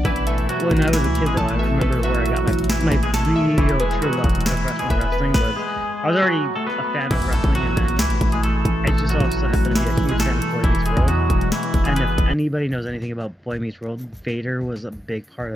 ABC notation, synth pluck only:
X:1
M:4/4
L:1/8
Q:1/4=136
K:Emix
V:1 name="Synth pluck"
B e4- e a e | B e4- e a e | E B4- B e B | z8 |
z8 | z8 | z8 |]